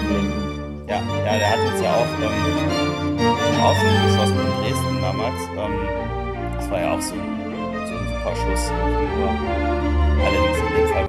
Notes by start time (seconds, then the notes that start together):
Already playing: D2 D#3 D#4 D#6
0.10 D3 D4 D5 D6
0.89 G2 A#2 A#3 A#4 A#5
1.08 D3 D4 D5 D6
1.28 A#3 A#4 A#5 A#6
1.47 A3 A4 A5 A6
1.66 G3 G4 G5 G6
1.79 F3 F4 F5 F6
1.91 D#3 D#4 D#5 D#6
2.04 F2
2.17 D3 D4 D5 D6
2.30 D#3 D#4 D#5 D#6
2.43 D3 D4 D5 D6
2.55 D#3 D#4 D#5 D#6
2.68 D3 F3 D4 F4 D5 D6 F6
3.18 G2 A#2 A#3 A#4 A#5
3.37 D3 D4 D5 D6
3.55 A#3 A#4 A#5 A#6
3.75 A3 A4 A5 A6
3.95 G3 G4 G5 G6
4.36 F2 C3 C4 C5 C6
5.20 A4 A5
5.60 A#1 D4 A#4 A#5
5.80 D5
5.99 A#1 A#3 G4 G5
6.18 D5
6.37 A#1 D4 F4 F5
6.57 D5
6.75 F1 C4 D#4 D#5 F5
6.97 F5
7.15 F1 A3 D4 D5
7.35 F5
7.54 F1 C5 C6
7.73 D#5 F5 D#6
7.92 A#1 A#3 D5 D6
8.13 F5
8.31 A#1 D4 A#4 A#5
8.50 F5
8.69 A#1 A4 A5
8.90 F5
9.06 D2 A#3 G4 G5 A#5
9.25 A#5
9.44 D2 D4 F4 F5
9.62 A#5
9.82 D2 D4 F4 D5
10.00 A#5
10.19 D#2 D#4 C5 G5 C6
10.38 D#2 G5
10.56 D#2 C4 A4 G5 A5
10.75 D#2 G5
10.94 D#2 C4 G4 G5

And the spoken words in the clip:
dem linken. Ja, ja, der hat uns ja auch ähm, zum Aufstieg geschossen in Dresden damals. Ähm, das war ja auch so ein, so ein super Schuss irgendwie, wo er allerdings in dem Fall